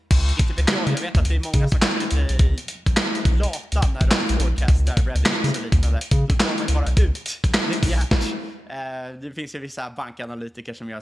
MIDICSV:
0, 0, Header, 1, 3, 480
1, 0, Start_track
1, 0, Tempo, 571429
1, 93, Time_signature, 4, 2, 24, 8
1, 7683, End_track
2, 0, Start_track
2, 0, Title_t, "Analog synth bass"
2, 0, Program_c, 0, 38
2, 92, Note_on_c, 0, 37, 103
2, 269, Note_off_c, 0, 37, 0
2, 488, Note_on_c, 0, 37, 84
2, 551, Note_off_c, 0, 37, 0
2, 576, Note_on_c, 0, 49, 48
2, 637, Note_off_c, 0, 49, 0
2, 728, Note_on_c, 0, 49, 99
2, 791, Note_off_c, 0, 49, 0
2, 965, Note_on_c, 0, 39, 83
2, 1029, Note_off_c, 0, 39, 0
2, 1056, Note_on_c, 0, 37, 91
2, 1168, Note_off_c, 0, 37, 0
2, 1295, Note_on_c, 0, 49, 113
2, 1407, Note_off_c, 0, 49, 0
2, 1781, Note_on_c, 0, 37, 90
2, 1891, Note_off_c, 0, 37, 0
2, 1930, Note_on_c, 0, 35, 75
2, 1992, Note_off_c, 0, 35, 0
2, 2013, Note_on_c, 0, 37, 97
2, 2126, Note_off_c, 0, 37, 0
2, 2408, Note_on_c, 0, 34, 93
2, 2471, Note_off_c, 0, 34, 0
2, 2733, Note_on_c, 0, 35, 104
2, 2909, Note_off_c, 0, 35, 0
2, 3131, Note_on_c, 0, 37, 88
2, 3193, Note_off_c, 0, 37, 0
2, 3368, Note_on_c, 0, 32, 94
2, 3431, Note_off_c, 0, 32, 0
2, 3611, Note_on_c, 0, 34, 92
2, 3673, Note_off_c, 0, 34, 0
2, 3694, Note_on_c, 0, 34, 102
2, 3807, Note_off_c, 0, 34, 0
2, 3848, Note_on_c, 0, 35, 83
2, 3911, Note_off_c, 0, 35, 0
2, 3936, Note_on_c, 0, 37, 110
2, 4111, Note_off_c, 0, 37, 0
2, 4328, Note_on_c, 0, 37, 93
2, 4391, Note_off_c, 0, 37, 0
2, 4417, Note_on_c, 0, 49, 47
2, 4478, Note_off_c, 0, 49, 0
2, 4570, Note_on_c, 0, 49, 100
2, 4632, Note_off_c, 0, 49, 0
2, 4809, Note_on_c, 0, 39, 103
2, 4871, Note_off_c, 0, 39, 0
2, 4894, Note_on_c, 0, 37, 97
2, 5007, Note_off_c, 0, 37, 0
2, 5138, Note_on_c, 0, 49, 99
2, 5249, Note_off_c, 0, 49, 0
2, 5619, Note_on_c, 0, 37, 88
2, 5729, Note_off_c, 0, 37, 0
2, 5770, Note_on_c, 0, 35, 83
2, 5832, Note_off_c, 0, 35, 0
2, 5856, Note_on_c, 0, 37, 108
2, 5968, Note_off_c, 0, 37, 0
2, 6251, Note_on_c, 0, 34, 89
2, 6313, Note_off_c, 0, 34, 0
2, 6577, Note_on_c, 0, 35, 90
2, 6752, Note_off_c, 0, 35, 0
2, 7683, End_track
3, 0, Start_track
3, 0, Title_t, "Drums"
3, 90, Note_on_c, 9, 42, 65
3, 91, Note_on_c, 9, 36, 105
3, 91, Note_on_c, 9, 49, 84
3, 174, Note_off_c, 9, 42, 0
3, 175, Note_off_c, 9, 36, 0
3, 175, Note_off_c, 9, 49, 0
3, 242, Note_on_c, 9, 42, 50
3, 326, Note_off_c, 9, 42, 0
3, 331, Note_on_c, 9, 36, 94
3, 331, Note_on_c, 9, 42, 71
3, 415, Note_off_c, 9, 36, 0
3, 415, Note_off_c, 9, 42, 0
3, 487, Note_on_c, 9, 42, 51
3, 570, Note_on_c, 9, 39, 97
3, 571, Note_off_c, 9, 42, 0
3, 571, Note_on_c, 9, 42, 61
3, 572, Note_on_c, 9, 38, 121
3, 654, Note_off_c, 9, 39, 0
3, 655, Note_off_c, 9, 42, 0
3, 656, Note_off_c, 9, 38, 0
3, 729, Note_on_c, 9, 42, 53
3, 813, Note_off_c, 9, 42, 0
3, 814, Note_on_c, 9, 42, 67
3, 898, Note_off_c, 9, 42, 0
3, 964, Note_on_c, 9, 36, 102
3, 965, Note_on_c, 9, 42, 49
3, 1048, Note_off_c, 9, 36, 0
3, 1049, Note_off_c, 9, 42, 0
3, 1050, Note_on_c, 9, 42, 70
3, 1134, Note_off_c, 9, 42, 0
3, 1204, Note_on_c, 9, 42, 58
3, 1288, Note_off_c, 9, 42, 0
3, 1290, Note_on_c, 9, 42, 69
3, 1292, Note_on_c, 9, 36, 89
3, 1374, Note_off_c, 9, 42, 0
3, 1376, Note_off_c, 9, 36, 0
3, 1442, Note_on_c, 9, 42, 50
3, 1446, Note_on_c, 9, 36, 90
3, 1526, Note_off_c, 9, 42, 0
3, 1526, Note_on_c, 9, 42, 70
3, 1529, Note_on_c, 9, 39, 91
3, 1530, Note_off_c, 9, 36, 0
3, 1530, Note_on_c, 9, 38, 113
3, 1610, Note_off_c, 9, 42, 0
3, 1613, Note_off_c, 9, 39, 0
3, 1614, Note_off_c, 9, 38, 0
3, 1683, Note_on_c, 9, 42, 50
3, 1767, Note_off_c, 9, 42, 0
3, 1769, Note_on_c, 9, 42, 75
3, 1853, Note_off_c, 9, 42, 0
3, 1924, Note_on_c, 9, 42, 50
3, 2008, Note_off_c, 9, 42, 0
3, 2010, Note_on_c, 9, 42, 69
3, 2011, Note_on_c, 9, 36, 111
3, 2094, Note_off_c, 9, 42, 0
3, 2095, Note_off_c, 9, 36, 0
3, 2165, Note_on_c, 9, 42, 52
3, 2249, Note_off_c, 9, 42, 0
3, 2253, Note_on_c, 9, 42, 76
3, 2337, Note_off_c, 9, 42, 0
3, 2406, Note_on_c, 9, 36, 76
3, 2408, Note_on_c, 9, 42, 50
3, 2490, Note_off_c, 9, 36, 0
3, 2492, Note_off_c, 9, 42, 0
3, 2492, Note_on_c, 9, 39, 92
3, 2493, Note_on_c, 9, 42, 66
3, 2494, Note_on_c, 9, 38, 118
3, 2576, Note_off_c, 9, 39, 0
3, 2577, Note_off_c, 9, 42, 0
3, 2578, Note_off_c, 9, 38, 0
3, 2647, Note_on_c, 9, 42, 50
3, 2731, Note_off_c, 9, 42, 0
3, 2733, Note_on_c, 9, 36, 92
3, 2733, Note_on_c, 9, 42, 71
3, 2817, Note_off_c, 9, 36, 0
3, 2817, Note_off_c, 9, 42, 0
3, 2884, Note_on_c, 9, 42, 52
3, 2968, Note_off_c, 9, 42, 0
3, 2968, Note_on_c, 9, 42, 78
3, 3052, Note_off_c, 9, 42, 0
3, 3124, Note_on_c, 9, 42, 61
3, 3208, Note_off_c, 9, 42, 0
3, 3212, Note_on_c, 9, 42, 72
3, 3214, Note_on_c, 9, 36, 82
3, 3296, Note_off_c, 9, 42, 0
3, 3298, Note_off_c, 9, 36, 0
3, 3366, Note_on_c, 9, 42, 48
3, 3368, Note_on_c, 9, 36, 89
3, 3450, Note_off_c, 9, 42, 0
3, 3451, Note_on_c, 9, 42, 68
3, 3452, Note_off_c, 9, 36, 0
3, 3453, Note_on_c, 9, 39, 87
3, 3454, Note_on_c, 9, 38, 119
3, 3535, Note_off_c, 9, 42, 0
3, 3537, Note_off_c, 9, 39, 0
3, 3538, Note_off_c, 9, 38, 0
3, 3605, Note_on_c, 9, 42, 54
3, 3689, Note_off_c, 9, 42, 0
3, 3695, Note_on_c, 9, 42, 72
3, 3779, Note_off_c, 9, 42, 0
3, 3847, Note_on_c, 9, 42, 49
3, 3931, Note_off_c, 9, 42, 0
3, 3934, Note_on_c, 9, 36, 116
3, 3934, Note_on_c, 9, 42, 67
3, 4018, Note_off_c, 9, 36, 0
3, 4018, Note_off_c, 9, 42, 0
3, 4089, Note_on_c, 9, 42, 48
3, 4173, Note_off_c, 9, 42, 0
3, 4175, Note_on_c, 9, 36, 100
3, 4176, Note_on_c, 9, 42, 73
3, 4259, Note_off_c, 9, 36, 0
3, 4260, Note_off_c, 9, 42, 0
3, 4331, Note_on_c, 9, 42, 51
3, 4415, Note_off_c, 9, 42, 0
3, 4415, Note_on_c, 9, 39, 97
3, 4416, Note_on_c, 9, 38, 116
3, 4416, Note_on_c, 9, 42, 63
3, 4499, Note_off_c, 9, 39, 0
3, 4500, Note_off_c, 9, 38, 0
3, 4500, Note_off_c, 9, 42, 0
3, 4571, Note_on_c, 9, 42, 50
3, 4655, Note_off_c, 9, 42, 0
3, 4656, Note_on_c, 9, 42, 71
3, 4740, Note_off_c, 9, 42, 0
3, 4807, Note_on_c, 9, 36, 103
3, 4807, Note_on_c, 9, 42, 58
3, 4891, Note_off_c, 9, 36, 0
3, 4891, Note_off_c, 9, 42, 0
3, 4896, Note_on_c, 9, 42, 77
3, 4980, Note_off_c, 9, 42, 0
3, 5050, Note_on_c, 9, 42, 60
3, 5134, Note_off_c, 9, 42, 0
3, 5135, Note_on_c, 9, 42, 73
3, 5136, Note_on_c, 9, 36, 88
3, 5219, Note_off_c, 9, 42, 0
3, 5220, Note_off_c, 9, 36, 0
3, 5289, Note_on_c, 9, 42, 48
3, 5290, Note_on_c, 9, 36, 92
3, 5373, Note_off_c, 9, 42, 0
3, 5374, Note_off_c, 9, 36, 0
3, 5374, Note_on_c, 9, 42, 68
3, 5376, Note_on_c, 9, 39, 92
3, 5377, Note_on_c, 9, 38, 119
3, 5458, Note_off_c, 9, 42, 0
3, 5460, Note_off_c, 9, 39, 0
3, 5461, Note_off_c, 9, 38, 0
3, 5527, Note_on_c, 9, 42, 51
3, 5611, Note_off_c, 9, 42, 0
3, 5613, Note_on_c, 9, 42, 75
3, 5697, Note_off_c, 9, 42, 0
3, 5767, Note_on_c, 9, 42, 49
3, 5851, Note_off_c, 9, 42, 0
3, 5853, Note_on_c, 9, 42, 66
3, 5854, Note_on_c, 9, 36, 107
3, 5937, Note_off_c, 9, 42, 0
3, 5938, Note_off_c, 9, 36, 0
3, 6007, Note_on_c, 9, 42, 50
3, 6091, Note_off_c, 9, 42, 0
3, 6097, Note_on_c, 9, 42, 81
3, 6181, Note_off_c, 9, 42, 0
3, 6248, Note_on_c, 9, 36, 83
3, 6252, Note_on_c, 9, 42, 49
3, 6332, Note_off_c, 9, 36, 0
3, 6334, Note_on_c, 9, 39, 90
3, 6335, Note_off_c, 9, 42, 0
3, 6335, Note_on_c, 9, 42, 66
3, 6336, Note_on_c, 9, 38, 123
3, 6418, Note_off_c, 9, 39, 0
3, 6419, Note_off_c, 9, 42, 0
3, 6420, Note_off_c, 9, 38, 0
3, 6492, Note_on_c, 9, 42, 54
3, 6575, Note_on_c, 9, 36, 92
3, 6576, Note_off_c, 9, 42, 0
3, 6576, Note_on_c, 9, 46, 75
3, 6659, Note_off_c, 9, 36, 0
3, 6660, Note_off_c, 9, 46, 0
3, 6730, Note_on_c, 9, 42, 54
3, 6814, Note_off_c, 9, 42, 0
3, 6815, Note_on_c, 9, 36, 108
3, 6816, Note_on_c, 9, 38, 96
3, 6899, Note_off_c, 9, 36, 0
3, 6900, Note_off_c, 9, 38, 0
3, 7683, End_track
0, 0, End_of_file